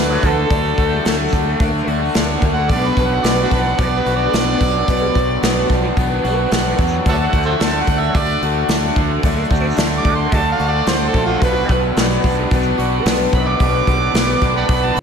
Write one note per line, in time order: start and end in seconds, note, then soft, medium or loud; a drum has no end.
0.00 0.16 D2 medium
0.00 0.24 D3 medium
0.00 0.24 F#3 medium
0.00 0.24 A3 medium
0.00 0.77 A3 medium
0.00 0.23 D4 medium
0.00 0.22 F#4 medium
0.00 1.87 F#4 medium
0.00 0.23 B4 loud
0.23 0.44 D2 medium
0.23 0.50 D3 medium
0.23 0.51 A3 soft
0.23 0.51 D4 soft
0.23 0.51 F#4 soft
0.23 1.31 A4 loud
0.23 kick medium
0.23 open hi-hat medium
0.50 0.71 D2 medium
0.50 0.78 D3 medium
0.50 0.78 F#3 medium
0.50 0.79 A3 medium
0.50 0.79 D4 medium
0.50 0.78 F#4 medium
0.50 kick loud
0.50 open hi-hat medium
0.78 0.99 D2 medium
0.78 1.06 A3 soft
0.78 1.06 D4 soft
0.78 1.06 F#4 medium
0.78 kick medium
0.78 open hi-hat soft
1.05 1.26 D2 medium
1.05 1.33 D3 medium
1.05 1.34 F#3 medium
1.05 1.34 A3 medium
1.05 1.34 D4 medium
1.05 1.32 F#4 medium
1.05 snare loud
1.05 open hi-hat medium
1.32 1.53 D2 medium
1.32 1.60 A3 medium
1.32 1.61 D4 medium
1.32 1.61 F#4 medium
1.32 kick medium
1.32 open hi-hat medium
1.60 1.80 D2 medium
1.60 1.88 F#3 medium
1.60 1.88 A3 medium
1.60 1.88 D4 medium
1.60 1.87 F#4 medium
1.60 kick loud
1.60 open hi-hat medium
1.87 2.08 D2 medium
1.87 2.16 A3 soft
1.87 2.16 D4 medium
1.87 2.15 F#4 medium
1.87 open hi-hat soft
2.14 2.36 D2 medium
2.14 2.42 D3 medium
2.14 2.43 F#3 medium
2.14 2.43 A3 medium
2.14 2.44 D4 medium
2.14 2.42 F#4 loud
2.14 snare loud
2.14 open hi-hat medium
2.42 2.71 D2 medium
2.42 2.70 D3 medium
2.42 2.70 A3 soft
2.42 2.71 D4 soft
2.42 2.70 F#4 medium
2.42 kick medium
2.42 open hi-hat medium
2.53 2.71 F#5 medium
2.69 2.90 B1 medium
2.69 2.97 B2 medium
2.69 2.98 F#3 medium
2.69 2.98 B3 medium
2.69 2.97 D4 medium
2.69 2.96 F#4 medium
2.69 2.90 D5 medium
2.69 kick loud
2.69 open hi-hat medium
2.88 3.08 B4 medium
2.97 3.17 B1 medium
2.97 4.61 F#3 medium
2.97 3.24 B3 soft
2.97 3.25 D4 medium
2.97 3.24 F#4 soft
2.97 kick medium
2.97 open hi-hat medium
3.06 3.26 F#5 medium
3.24 3.44 B1 medium
3.24 3.52 B2 medium
3.24 3.52 F#3 medium
3.24 3.52 B3 medium
3.24 3.51 D4 medium
3.24 3.49 F#4 medium
3.24 3.42 D5 medium
3.24 snare loud
3.24 open hi-hat medium
3.43 3.50 D4 medium
3.43 3.49 F#4 medium
3.43 3.62 B4 medium
3.51 3.72 B1 medium
3.51 3.78 B3 soft
3.51 3.79 D4 soft
3.51 3.79 F#4 soft
3.51 kick medium
3.51 open hi-hat medium
3.61 3.81 F#5 loud
3.78 3.99 B1 medium
3.78 4.06 F#3 medium
3.78 4.07 B3 medium
3.78 4.07 D4 medium
3.78 4.04 F#4 medium
3.78 4.00 D5 loud
3.78 kick loud
3.78 open hi-hat medium
3.98 4.15 B4 medium
4.05 4.26 B1 medium
4.05 4.33 B3 soft
4.05 4.34 D4 soft
4.05 4.33 F#4 soft
4.05 open hi-hat medium
4.16 5.75 D5 loud
4.33 4.54 B1 medium
4.33 4.61 B2 medium
4.33 4.61 F#3 medium
4.33 4.61 B3 medium
4.33 4.61 D4 medium
4.33 4.59 F#4 medium
4.33 snare loud
4.33 open hi-hat medium
4.61 4.81 B1 medium
4.61 5.15 F#3 medium
4.61 4.89 B3 soft
4.61 4.89 D4 soft
4.61 4.88 F#4 medium
4.61 kick medium
4.61 open hi-hat medium
4.88 5.09 B1 medium
4.88 5.16 B2 medium
4.88 5.16 F#3 medium
4.88 5.16 B3 medium
4.88 5.15 D4 medium
4.88 5.14 F#4 medium
4.88 kick loud
4.88 open hi-hat medium
5.15 5.36 B1 medium
5.15 6.79 F#3 medium
5.15 5.43 B3 soft
5.15 5.43 D4 medium
5.15 5.43 F#4 medium
5.15 kick medium
5.15 open hi-hat medium
5.43 5.63 B1 medium
5.43 5.70 B2 medium
5.43 5.70 F#3 medium
5.43 5.71 B3 medium
5.43 5.71 D4 medium
5.43 5.70 F#4 medium
5.43 snare loud
5.43 open hi-hat medium
5.69 5.90 B1 medium
5.69 5.98 D4 soft
5.69 5.98 F#4 medium
5.69 kick medium
5.69 open hi-hat medium
5.74 5.97 B3 soft
5.97 6.17 B1 medium
5.97 6.25 F#3 medium
5.97 6.25 B3 medium
5.97 6.25 D4 medium
5.97 6.23 F#4 medium
5.97 kick loud
5.97 open hi-hat medium
6.24 6.45 B1 medium
6.24 6.52 B3 soft
6.24 6.53 D4 medium
6.24 6.52 F#4 medium
6.24 open hi-hat soft
6.51 6.72 B1 medium
6.51 6.79 B2 medium
6.51 6.80 F#3 medium
6.51 6.80 B3 medium
6.51 6.80 D4 medium
6.51 6.78 F#4 loud
6.51 snare loud
6.51 open hi-hat medium
6.78 6.99 E2 medium
6.78 7.06 F#3 medium
6.78 7.08 B3 medium
6.78 7.07 D4 soft
6.78 7.06 F#4 medium
6.78 kick medium
6.78 open hi-hat medium
7.06 7.26 D2 medium
7.06 7.33 D3 medium
7.06 7.34 F#3 medium
7.06 7.34 A3 medium
7.06 9.22 D4 medium
7.06 7.34 D4 medium
7.06 9.22 F#4 medium
7.06 7.33 F#4 medium
7.06 9.22 A4 medium
7.06 9.22 D5 medium
7.06 7.15 E5 medium
7.06 7.16 F#5 medium
7.06 7.27 A5 loud
7.06 kick loud
7.06 open hi-hat medium
7.26 7.43 F#5 loud
7.33 7.53 D2 medium
7.33 7.61 A3 soft
7.33 7.62 D4 soft
7.33 7.61 F#4 medium
7.33 kick medium
7.33 open hi-hat medium
7.46 7.53 A4 medium
7.46 7.55 C5 medium
7.46 7.65 E5 medium
7.60 7.81 D2 medium
7.60 7.88 D3 medium
7.60 7.89 F#3 medium
7.60 7.89 A3 medium
7.60 7.89 D4 medium
7.60 7.88 F#4 medium
7.60 7.80 A5 loud
7.60 snare loud
7.60 open hi-hat medium
7.81 8.01 F#5 medium
7.87 8.08 D2 medium
7.87 8.16 D4 medium
7.87 8.16 F#4 soft
7.87 kick medium
7.87 open hi-hat medium
7.92 8.15 A3 soft
8.00 8.19 E5 medium
8.14 8.35 D2 medium
8.14 8.43 F#3 medium
8.14 8.43 A3 medium
8.14 8.43 D4 medium
8.14 8.43 D5 loud
8.14 kick loud
8.14 open hi-hat medium
8.19 8.42 F#4 medium
8.42 8.62 D2 medium
8.42 8.71 A3 soft
8.42 8.71 D4 soft
8.42 8.70 F#4 medium
8.42 open hi-hat medium
8.69 8.89 D2 medium
8.69 8.97 D3 medium
8.69 8.98 F#3 medium
8.69 8.98 A3 medium
8.69 snare loud
8.69 open hi-hat medium
8.73 8.97 D4 medium
8.73 8.95 F#4 loud
8.96 9.17 D2 medium
8.96 9.23 D3 medium
8.96 9.24 A3 soft
8.96 9.25 D4 medium
8.96 9.24 F#4 medium
8.96 kick medium
8.96 open hi-hat medium
9.23 9.44 D2 medium
9.23 9.51 D3 medium
9.23 9.52 F#3 medium
9.23 9.52 A3 medium
9.23 11.40 D4 medium
9.23 9.50 D4 medium
9.23 11.40 F#4 medium
9.23 9.49 F#4 medium
9.23 11.39 A4 medium
9.23 kick loud
9.23 open hi-hat medium
9.50 9.71 D2 medium
9.50 9.77 A3 soft
9.50 9.78 D4 medium
9.50 9.78 F#4 medium
9.50 kick medium
9.50 open hi-hat medium
9.77 9.98 D2 medium
9.77 10.05 D3 loud
9.77 10.06 F#3 medium
9.77 10.06 A3 medium
9.77 10.05 D4 loud
9.77 10.03 F#4 medium
9.77 snare loud
9.77 open hi-hat medium
9.98 10.15 D6 loud
10.04 10.25 D2 medium
10.04 10.32 A3 soft
10.04 10.32 D4 soft
10.04 10.32 F#4 soft
10.04 kick medium
10.04 open hi-hat medium
10.15 10.33 C6 medium
10.32 10.53 D2 medium
10.32 10.60 F#3 medium
10.32 10.60 A3 medium
10.32 10.60 D4 medium
10.32 10.57 F#4 medium
10.32 10.51 A5 loud
10.32 kick loud
10.32 open hi-hat medium
10.52 10.72 F5 medium
10.59 10.80 D2 medium
10.59 10.86 A3 soft
10.59 10.87 D4 soft
10.59 10.87 F#4 medium
10.59 open hi-hat medium
10.70 10.88 D5 loud
10.86 11.07 D2 medium
10.86 11.14 D3 medium
10.86 11.15 F#3 medium
10.86 11.15 A3 medium
10.86 11.14 D4 medium
10.86 11.12 F#4 medium
10.86 11.06 C5 medium
10.86 snare loud
10.86 open hi-hat medium
11.08 11.25 A4 medium
11.13 11.35 A#1 medium
11.13 11.42 D3 medium
11.13 11.43 A3 soft
11.13 11.43 D4 soft
11.13 11.42 F#4 medium
11.13 kick medium
11.13 open hi-hat medium
11.26 11.43 F4 medium
11.41 11.62 B1 medium
11.41 11.69 B2 medium
11.41 11.70 F#3 medium
11.41 11.70 B3 medium
11.41 13.58 D4 medium
11.41 11.70 D4 medium
11.41 13.58 F#4 medium
11.41 11.68 F#4 medium
11.41 13.58 B4 medium
11.41 11.69 B4 loud
11.41 13.58 D5 medium
11.41 kick loud
11.41 open hi-hat medium
11.69 11.90 B1 medium
11.69 13.33 F#3 medium
11.69 11.97 B3 soft
11.69 11.97 D4 medium
11.69 11.97 F#4 medium
11.69 kick medium
11.69 open hi-hat medium
11.96 12.17 B1 medium
11.96 12.24 B2 medium
11.96 12.24 F#3 medium
11.96 12.25 B3 medium
11.96 12.24 D4 loud
11.96 12.23 F#4 loud
11.96 snare loud
11.96 open hi-hat medium
12.24 12.44 B1 medium
12.24 12.51 B3 soft
12.24 12.52 D4 medium
12.24 12.51 F#4 medium
12.24 kick medium
12.24 open hi-hat medium
12.51 12.72 B1 medium
12.51 12.78 F#3 medium
12.51 12.79 B3 medium
12.51 12.78 D4 medium
12.51 12.77 F#4 medium
12.51 kick loud
12.51 open hi-hat medium
12.78 12.99 B1 medium
12.78 13.06 B3 soft
12.78 13.06 D4 medium
12.78 13.05 F#4 medium
12.78 open hi-hat medium
13.05 13.26 B1 medium
13.05 13.33 B2 loud
13.05 13.33 F#3 medium
13.05 13.34 B3 medium
13.05 13.33 D4 loud
13.05 13.31 F#4 medium
13.05 snare loud
13.05 open hi-hat medium
13.33 13.53 B1 medium
13.33 13.86 F#3 medium
13.33 13.60 B3 soft
13.33 13.61 D4 soft
13.33 13.60 F#4 medium
13.33 13.49 B5 loud
13.33 kick medium
13.33 open hi-hat medium
13.48 14.53 D6 loud
13.60 13.80 B1 medium
13.60 13.88 B2 medium
13.60 13.88 F#3 medium
13.60 13.88 B3 medium
13.60 14.99 D4 medium
13.60 13.88 D4 medium
13.60 14.99 F#4 medium
13.60 13.86 F#4 medium
13.60 14.99 B4 medium
13.60 14.99 D5 medium
13.60 kick loud
13.60 open hi-hat medium
13.87 14.08 B1 medium
13.87 14.99 F#3 medium
13.87 14.15 B3 soft
13.87 14.16 D4 medium
13.87 14.15 F#4 medium
13.87 kick medium
13.87 open hi-hat medium
14.14 14.34 B1 medium
14.14 14.42 B2 medium
14.14 14.43 F#3 medium
14.14 14.43 B3 medium
14.14 14.43 D4 loud
14.14 14.42 F#4 loud
14.14 snare loud
14.14 open hi-hat medium
14.42 14.62 B1 medium
14.42 14.70 D4 soft
14.42 14.70 F#4 soft
14.42 kick medium
14.42 open hi-hat medium
14.46 14.69 B3 soft
14.57 14.66 D5 medium
14.57 14.63 F#5 medium
14.57 14.85 B5 loud
14.69 14.89 B1 medium
14.69 14.96 F#3 medium
14.69 14.97 B3 medium
14.69 14.96 D4 medium
14.69 14.94 F#4 medium
14.69 kick loud
14.69 open hi-hat medium
14.84 14.98 A5 loud
14.96 14.99 F#4 medium